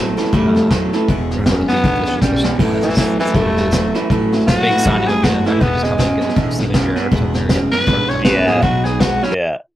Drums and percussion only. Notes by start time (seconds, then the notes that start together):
0.17 snare
0.25 snare
0.32 kick, snare
0.55 snare
0.71 kick, snare, hi-hat pedal
0.93 snare
1.08 kick, snare
1.31 snare
1.46 kick, snare, hi-hat pedal
1.69 snare
1.76 snare
1.83 kick, snare
2.06 snare
2.22 kick, snare, hi-hat pedal
2.44 snare
2.59 kick, snare, crash
2.82 snare
2.90 snare
2.97 kick, snare, hi-hat pedal
3.19 snare
3.27 snare
3.34 kick, snare
3.57 snare
3.72 kick, snare, hi-hat pedal
3.94 snare
4.10 kick, snare
4.33 snare
4.40 snare
4.48 kick, snare, hi-hat pedal
4.70 snare
4.78 snare
4.86 kick, snare
5.08 snare
5.24 kick, snare, hi-hat pedal
5.46 snare
5.61 kick, snare
5.84 snare
5.99 kick, snare, hi-hat pedal
6.21 snare
6.29 snare
6.37 kick, snare
6.59 snare
6.74 kick, snare, hi-hat pedal
6.96 snare
7.11 kick, snare
7.34 snare
7.49 kick, snare, hi-hat pedal
7.72 snare
7.80 snare
7.87 kick, snare
8.10 snare
8.25 kick, snare, hi-hat pedal
8.47 snare
8.63 kick, snare
8.85 snare
9.00 kick, snare, hi-hat pedal
9.23 snare
9.31 snare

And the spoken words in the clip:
Um, we're gonna go to Leeds. Let's just let's just be honest. Let's see what it is. A big signing would be. I imagine they just come in and get like Steven Gerrard or something, or get Lampard to come. in. Yeah. Yeah.